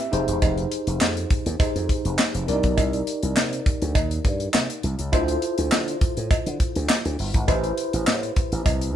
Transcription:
0.00 tine electric piano G4 E5
0.12 slap bass F1, tine electric piano D#4 G4 G#4 C5, closed hi-hat
0.28 slap bass E1, closed hi-hat
0.42 slap bass F1, kick, closed hi-hat, cowbell
0.58 closed hi-hat
0.72 closed hi-hat
0.87 slap bass F1, closed hi-hat
1.01 slap bass F2, snare, clap, cowbell
1.17 closed hi-hat
1.30 kick, closed hi-hat
1.46 slap bass D#2, closed hi-hat
1.59 tine electric piano D#4 G4 G#4 C5, kick, closed hi-hat, cowbell
1.76 slap bass F2, closed hi-hat
1.89 kick, closed hi-hat
2.05 slap bass F1, closed hi-hat
2.18 snare, clap, cowbell
2.34 slap bass F1, closed hi-hat
2.47 slap bass C2, tine electric piano D4 G4 A#4 D5, closed hi-hat
2.54 tine electric piano D#4
2.63 slap bass B1, kick, closed hi-hat
2.77 slap bass C2, kick, closed hi-hat, cowbell
2.93 closed hi-hat
3.07 closed hi-hat
3.23 slap bass C2, closed hi-hat
3.36 slap bass C3, snare, clap, cowbell
3.53 closed hi-hat
3.66 kick, closed hi-hat
3.82 slap bass D2, closed hi-hat
3.95 slap bass D#2, kick, closed hi-hat, cowbell
4.11 closed hi-hat
4.25 slap bass G2, kick, closed hi-hat
4.40 closed hi-hat
4.53 slap bass C3, snare, clap, cowbell
4.70 closed hi-hat
4.83 slap bass C2, closed hi-hat
4.99 slap bass C#2, closed hi-hat
5.12 slap bass D2, tine electric piano E4 F4 A4 C5, kick, closed hi-hat, cowbell
5.28 closed hi-hat
5.42 closed hi-hat
5.58 slap bass D2, closed hi-hat
5.72 slap bass D3, snare, clap, cowbell
5.88 closed hi-hat
6.01 kick, closed hi-hat
6.17 slap bass A2, closed hi-hat
6.31 muted slap bass stroke, kick, closed hi-hat, cowbell
6.46 slap bass D3, closed hi-hat
6.60 kick, closed hi-hat
6.76 slap bass D2, closed hi-hat
6.88 snare, clap, cowbell
7.05 slap bass D2, closed hi-hat
7.19 slap bass G1, open hi-hat
7.34 slap bass G#1, kick, closed hi-hat
7.47 slap bass A1, tine electric piano E4 G4 B4 C5, kick, closed hi-hat, cowbell
7.64 closed hi-hat
7.78 closed hi-hat
7.93 slap bass A1, closed hi-hat
8.07 slap bass A2, snare, clap, cowbell
8.23 closed hi-hat
8.36 kick, closed hi-hat
8.52 slap bass A1, closed hi-hat
8.66 slap bass C2, kick, closed hi-hat, cowbell
8.81 closed hi-hat

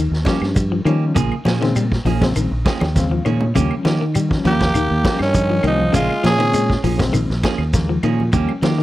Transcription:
Already playing: clean electric guitar D#3
0.11 fingered electric bass D#2, snare
0.25 reed electric piano F3 G3 C#4, clean electric guitar A#3 C#4 G4, kick, snare, ride bell, high conga, shekere
0.42 fingered electric bass G2, snare, claves
0.55 kick, ride bell, high conga, shekere
0.72 clean electric guitar F3
0.85 fingered electric bass D#3, clean electric guitar D#3 A#3 C#4 G4, reed electric piano F3 G3 C#4, ride bell, claves, shekere
1.15 fingered electric bass A#1, clean electric guitar C#3 F3 A#3 G#4, muted clean electric guitar stroke, kick, ride bell, high conga, low conga, shekere
1.32 claves
1.45 fingered electric bass A#2, clean electric guitar F3 A#3 C#4 G#4, snare, ride bell, high conga, shekere
1.61 reed electric piano C#3 G#3 C4, clean electric guitar D#3, snare, ride bell
1.76 clean electric guitar G3, ride bell, high conga, claves, shekere
1.92 kick, snare
2.05 fingered electric bass A#1, clean electric guitar F3 A#3 C#4 G#4, open hi-hat, high conga, low conga, shekere
2.20 reed electric piano C#3 G#3 C4, kick, snare, ride bell, high conga, low conga
2.36 fingered electric bass A#1, clean electric guitar D#3, ride bell, high conga, claves, shekere
2.51 fingered electric bass A#1
2.65 clean electric guitar F3 A#3 C#4 G#4, reed electric piano G5, kick, snare, ride bell, high conga, shekere
2.81 fingered electric bass D#2, snare, high conga, claves
2.94 reed electric piano C#3 G#3 C4 F5, kick, snare, ride bell, high conga, shekere
3.11 clean electric guitar F3, low conga
3.25 fingered electric bass A#2, clean electric guitar D#3 F3 A#3 C#4 G#4, reed electric piano C#5, ride bell, low conga, claves, shekere
3.41 low conga
3.55 fingered electric bass D#2, clean electric guitar C#3 A#3 C#4 G4, reed electric piano F3 G3 C#4, kick, ride bell, high conga, low conga, shekere
3.71 claves
3.85 fingered electric bass D#3, clean electric guitar F3 A#3 C#4 G4, snare, ride bell, high conga, shekere
4.01 clean electric guitar D#3
4.15 clean electric guitar G3, ride bell, high conga, claves, shekere
4.29 reed electric piano F3 G3 C#4, kick, snare
4.44 fingered electric bass D#2, clean electric guitar F3 A#3 C#4 G4, trombone A#3, tenor saxophone G4, ride bell, high conga, low conga, shekere
4.60 clean electric guitar C#4 G4, kick, snare, ride bell, high conga, low conga
4.74 fingered electric bass D#2, clean electric guitar D#3, ride bell, claves, shekere
4.91 fingered electric bass D#2
5.03 reed electric piano F3 G3 C#4, clean electric guitar A#3 C#4, muted clean electric guitar stroke, kick, snare, ride bell, high conga, shekere
5.19 fingered electric bass G2, trombone D#3, tenor saxophone C#4, snare, claves
5.34 kick, ride bell, high conga, shekere
5.50 clean electric guitar F3
5.63 fingered electric bass C2, clean electric guitar D#3 A#3 C#4 G4, reed electric piano F3 G3 C#4, trombone F3, tenor saxophone D#4, ride bell, claves, shekere
5.81 high conga
5.93 fingered electric bass A#1, clean electric guitar C#3 A#3 C#4 G#4, tenor saxophone F4, muted clean electric guitar stroke, kick, ride bell, high conga, low conga, shekere
5.97 trombone G#3
6.10 claves
6.23 fingered electric bass A#2, clean electric guitar F3 A#3 C#4 G#4, trombone C#4, tenor saxophone G#4, snare, ride bell, high conga, shekere
6.39 reed electric piano C#3 G#3 C4, clean electric guitar D#3, ride bell
6.54 clean electric guitar G#3, ride bell, high conga, claves, shekere
6.70 kick, snare
6.83 fingered electric bass A#1, clean electric guitar F3 A#3 C#4 G#4, open hi-hat, high conga, low conga, shekere
6.98 reed electric piano C#3 G#3 C4, kick, snare, ride bell, high conga, low conga
7.13 fingered electric bass A#1, clean electric guitar D#3, ride bell, claves, shekere
7.30 fingered electric bass A#1, snare
7.43 clean electric guitar F3 A#3 C#4 G#4, kick, snare, ride bell, high conga, shekere
7.58 fingered electric bass D#2, claves
7.73 reed electric piano C#3 G#3 A#3, kick, snare, ride bell, high conga, shekere
7.89 clean electric guitar F3
8.03 fingered electric bass A#2, clean electric guitar D#3 F3 A#3 C#4 G#4, ride bell, claves, shekere
8.20 high conga
8.33 fingered electric bass D#2, reed electric piano F3 G3 C#4, clean electric guitar A#3 C#4 G4, muted clean electric guitar stroke, kick, ride bell, high conga, low conga, shekere
8.49 claves
8.62 fingered electric bass D#3, clean electric guitar F3 A#3 G4, muted clean electric guitar stroke, snare, ride bell, high conga, shekere
8.78 clean electric guitar D#3

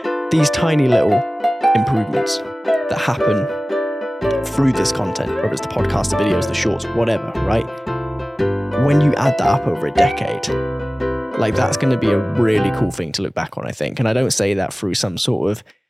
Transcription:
0.04 ukulele D4 F4 A4 B4
0.36 ukulele D4 F4 B4 D5
0.56 ukulele D4 F4 A4 B4
0.89 ukulele D4 F4 B4 E5
1.08 ukulele D4 F4 A4 B4 F5
1.40 ukulele D4 F4 B4 F5
1.61 ukulele D4 F4 A4 B4 G5
1.93 ukulele D4 F4 B4 F5
2.13 ukulele D4 E4 G4 B4 F5
2.27 ukulele E5
2.45 ukulele D4 E4 B4
2.65 ukulele D4 E4 G4 B4 D5
2.97 ukulele D4 E4 B4
3.18 ukulele D4 E4 G4 B4 D5
3.49 ukulele D4 E4 B4
3.69 ukulele D4 E4 G4 B4 D5
4.01 ukulele D4 E4 B4
4.21 upright bass A1, ukulele C4 E4 G4 A4 C5
4.52 ukulele C4 E4 A4
4.73 ukulele C4 E4 G4 A4 B4
5.05 ukulele C4 E4 A4
5.26 upright bass E2, ukulele C4 E4 G4 A4 E5
5.58 ukulele C4 E4 A4
5.78 upright bass F#1, ukulele C4 E4 G4 A4
6.10 ukulele C4 E4 A4 D5
6.30 upright bass F1, ukulele E4 F4 A4 C5
6.62 ukulele E4 F4 C5
6.83 ukulele E4 F4 A4 C5
7.14 ukulele E4 F4 C5
7.34 upright bass C2, ukulele E4 F4 A4 C5
7.67 ukulele E4 F4 C5
7.86 upright bass C2, ukulele E4 F4 A4 C5
8.19 ukulele E4 F4 C5
8.39 upright bass G1, ukulele D4 F4 G4 B4
8.71 ukulele D4 F4 B4 D5
8.90 ukulele D4 F4 G4 B4
9.23 ukulele D4 F4 B4 E5
9.42 upright bass D2, ukulele D4 F4 G4 B4 F5
9.75 ukulele D4 F4 B4
9.95 upright bass D2, ukulele D4 F4 G4 B4 G5
10.27 ukulele D4 F4 B4
10.47 upright bass C2, ukulele C4 E4 G4 B4
10.79 ukulele C4 E4 B4
11.00 ukulele C4 E4 G4 B4
11.31 ukulele C4 E4 B4 C5
11.51 upright bass G2, ukulele C4 E4 G4 B4 D5
11.83 ukulele C4 E4 B4
12.03 upright bass G2, ukulele C4 E4 G4 B4 C5
12.35 ukulele C4 E4 B4
12.55 upright bass C2, ukulele C4 E4 G4 B4

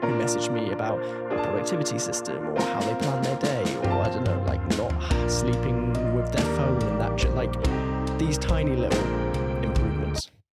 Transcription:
Already playing: tonewheel organ F4
0.02 grand piano A#2 C#4 F4 A#4, tonewheel organ A#3 D4, tine electric piano F4 A#4 D5
0.09 grand piano D4
0.89 tine electric piano C5
1.30 grand piano D4 F4 G#4, tine electric piano F4 A#4 D5
1.38 grand piano A5
2.56 grand piano C4 F4 A#4, tonewheel organ C4, tine electric piano A#4 C5 F5, snare
2.80 snare
3.01 snare
3.22 snare
3.44 snare
3.65 snare
3.82 tonewheel organ F3, grand piano C4 F4 G4, mid tom
3.90 grand piano A5
4.05 mid tom
4.26 mid tom
4.48 floor tom
4.70 snare
4.90 floor tom
5.10 fingered electric bass A#1, grand piano A#2 D4 F4 A#4, tonewheel organ A#3, tine electric piano F4 A#4 D5, kick, ride bell
5.53 ride bell
5.95 tine electric piano D#5, ride bell
6.37 fingered electric bass D#2, grand piano D#3 G3 A#3 D4 D#4 A4, tonewheel organ D#3 G3 G4, tine electric piano G4 A#4 D5, snare, clap, ride bell
6.45 grand piano A#4
6.79 fingered electric bass A1, ride bell
7.21 fingered electric bass A#1, tine electric piano C5, kick, ride bell
7.62 fingered electric bass C2, grand piano C3 C4 D#4 F#4, tonewheel organ G3 C4 D#4, tine electric piano C4 D#4 A4, kick, ride bell
7.71 grand piano G4
8.07 ride bell
8.26 tine electric piano A#4
8.49 tine electric piano C5, kick, ride bell
8.90 fingered electric bass A#1, grand piano A#2 G#3 C4 D4 G#4 G5, tonewheel organ D3 G#3 A#3 G5, tine electric piano F4 G#4 C5, snare, clap, ride bell
8.98 grand piano A#4
9.34 fingered electric bass C2, ride bell
9.76 fingered electric bass D2, kick, ride bell
10.16 tonewheel organ A#3 D#4, grand piano D#4 F4, tine electric piano D#5, ride bell

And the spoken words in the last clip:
Who message me about a productivity system or how they plan their day, or I don't know, like not sleeping with their phone and that shit. Like these tiny little improvements